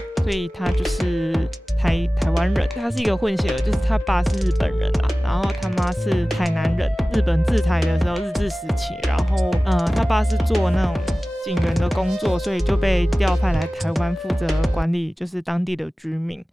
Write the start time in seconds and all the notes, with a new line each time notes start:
Already playing: A#4
0.17 F2, kick, closed hi-hat
0.32 A4, closed hi-hat
0.66 A1, finger snap, kick
0.69 finger snap
0.72 finger snap
0.74 finger snap
0.77 finger snap
0.80 finger snap
0.83 F1, finger snap, snare, closed hi-hat
1.00 C5, finger snap, kick, closed hi-hat
1.34 kick
1.53 closed hi-hat
1.68 A1 D5, closed hi-hat
1.88 kick
2.22 C2, kick, closed hi-hat
2.37 snare, closed hi-hat
2.56 G1, finger snap, kick
2.63 finger snap
2.71 finger snap
2.80 finger snap
2.90 A2
2.97 closed hi-hat
3.05 C5, kick, closed hi-hat
3.39 kick
3.49 snare
3.58 A1, finger snap, closed hi-hat
3.73 kick, closed hi-hat
4.07 A1, finger snap
4.26 kick, closed hi-hat
4.30 closed hi-hat
4.34 closed hi-hat
4.38 A1 A4, closed hi-hat
4.41 closed hi-hat
4.46 closed hi-hat
4.51 closed hi-hat
4.56 closed hi-hat
4.60 kick
4.94 C2, kick, closed hi-hat
5.09 D5, snare, closed hi-hat
5.29 G1
5.43 finger snap, kick
5.50 finger snap
5.55 finger snap
5.63 A2, finger snap, closed hi-hat
5.66 finger snap
5.73 finger snap
5.77 C5, kick, closed hi-hat
5.82 closed hi-hat
5.87 closed hi-hat
5.92 closed hi-hat
5.97 A2
6.12 finger snap, kick
6.31 snare, closed hi-hat
6.46 E5, finger snap, closed hi-hat
6.65 kick
6.80 G1 E5
6.99 E1, kick
7.14 C2 C5, kick, closed hi-hat
7.48 kick
7.58 closed hi-hat
7.67 D#2
7.82 D#5, snare, closed hi-hat
8.01 A#1, finger snap, kick, mid tom
8.16 finger snap
8.35 G1, kick, closed hi-hat, cabasa
8.50 F5, closed hi-hat
8.69 kick
9.03 C2, finger snap, snare, closed hi-hat
9.11 finger snap
9.18 D#5, finger snap, kick, closed hi-hat
9.28 finger snap
9.38 cabasa
9.53 C2, finger snap, kick, mid tom
9.72 closed hi-hat
9.79 closed hi-hat
9.87 C2 F5, kick, closed hi-hat
9.90 kick
9.93 kick
9.96 kick, closed hi-hat
9.98 kick
10.03 kick
10.30 closed hi-hat
10.40 D#2, finger snap, kick
10.55 D#5, snare, closed hi-hat
10.74 A#1, kick
10.84 kick
10.89 D5
10.95 kick
11.08 G1, kick, closed hi-hat, cabasa
11.23 C5, closed hi-hat
11.57 D#2, finger snap, kick
11.62 finger snap, kick
11.67 finger snap, kick
11.72 finger snap
11.76 C2, kick, closed hi-hat, mid tom
11.80 kick
11.86 kick
11.91 D#5, finger snap, kick, closed hi-hat
12.25 C5, kick
12.44 closed hi-hat
12.59 G#1 G#4, closed hi-hat
12.69 kick
13.13 C2, kick, closed hi-hat
13.28 C5, snare, closed hi-hat
13.47 D#1
13.54 finger snap, mid tom
13.62 finger snap
13.81 G#2, closed hi-hat, cabasa
13.96 D5, kick, closed hi-hat
14.30 kick
14.49 G#1, finger snap, snare, closed hi-hat
14.64 C5, kick, closed hi-hat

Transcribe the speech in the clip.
所以他就是台台湾人。他是一个混血儿，就是他爸是日本人啊，然后他妈是台南人。日本治台的时候，日治时期，然后呃，他爸是做那种。警员的工作，所以就被调派来台湾负责管理，就是当地的居民。